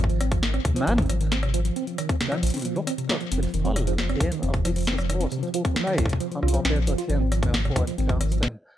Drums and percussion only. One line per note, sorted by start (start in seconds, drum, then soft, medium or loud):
0.04 kick medium
0.10 closed hi-hat soft
0.21 cross-stick medium
0.21 closed hi-hat loud
0.32 kick loud
0.32 closed hi-hat medium
0.43 snare loud
0.43 closed hi-hat medium
0.54 cross-stick medium
0.54 closed hi-hat soft
0.65 kick loud
0.65 closed hi-hat medium
0.76 closed hi-hat medium
0.87 closed hi-hat medium
0.98 kick loud
0.98 closed hi-hat soft
1.02 closed hi-hat soft
1.06 cross-stick soft
1.06 closed hi-hat soft
1.09 closed hi-hat loud
1.21 closed hi-hat medium
1.32 snare loud
1.32 closed hi-hat medium
1.43 cross-stick medium
1.43 closed hi-hat soft
1.54 closed hi-hat loud
1.65 closed hi-hat medium
1.76 closed hi-hat medium
1.87 closed hi-hat soft
1.98 cross-stick soft
1.98 closed hi-hat loud
2.09 kick loud
2.09 closed hi-hat medium
2.21 snare loud
2.21 closed hi-hat medium
2.32 cross-stick medium
2.32 closed hi-hat soft
2.43 closed hi-hat medium
2.47 closed hi-hat medium
2.50 closed hi-hat medium
2.54 closed hi-hat medium
2.57 closed hi-hat soft
2.59 closed hi-hat soft
2.61 closed hi-hat soft
2.65 closed hi-hat medium
2.76 closed hi-hat soft
2.87 cross-stick soft
2.87 closed hi-hat loud
2.98 closed hi-hat medium
3.09 snare loud
3.09 closed hi-hat medium
3.21 closed hi-hat soft
3.32 closed hi-hat loud
3.43 closed hi-hat medium
3.54 closed hi-hat medium
3.65 closed hi-hat soft
3.76 cross-stick medium
3.76 closed hi-hat medium
3.87 closed hi-hat medium
3.98 snare loud
3.98 closed hi-hat medium
4.09 cross-stick medium
4.09 closed hi-hat soft
4.20 kick loud
4.20 closed hi-hat medium
4.32 closed hi-hat medium
4.43 closed hi-hat medium
4.54 kick loud
4.54 closed hi-hat soft
4.65 cross-stick soft
4.65 closed hi-hat medium
4.76 closed hi-hat medium
4.78 closed hi-hat soft
4.81 closed hi-hat soft
4.83 closed hi-hat soft
4.85 snare loud
4.85 closed hi-hat soft
4.87 closed hi-hat medium
4.98 cross-stick medium
4.98 closed hi-hat soft
5.10 cross-stick medium
5.10 closed hi-hat medium
5.21 closed hi-hat medium
5.32 closed hi-hat soft
5.43 closed hi-hat soft
5.54 closed hi-hat medium
5.65 kick loud
5.65 closed hi-hat medium
5.76 snare loud
5.76 closed hi-hat soft
5.87 cross-stick soft
5.87 closed hi-hat soft
5.98 kick loud
5.98 closed hi-hat medium
6.06 kick medium
6.06 closed hi-hat medium
6.13 kick medium
6.20 closed hi-hat soft
6.32 closed hi-hat soft
6.43 cross-stick soft
6.48 closed hi-hat medium
6.54 closed hi-hat medium
6.65 snare loud
6.65 closed hi-hat medium
6.76 closed hi-hat soft
6.87 closed hi-hat medium
6.98 closed hi-hat medium
7.10 closed hi-hat soft
7.32 cross-stick soft
7.32 closed hi-hat medium
7.43 kick loud
7.43 closed hi-hat medium
7.54 snare loud
7.54 closed hi-hat soft
7.65 cross-stick soft
7.65 closed hi-hat soft
7.76 kick loud
7.76 closed hi-hat medium
7.87 closed hi-hat medium
7.98 closed hi-hat soft
8.09 kick loud
8.09 closed hi-hat soft
8.21 cross-stick soft
8.21 closed hi-hat medium
8.32 closed hi-hat soft
8.43 snare loud
8.43 closed hi-hat soft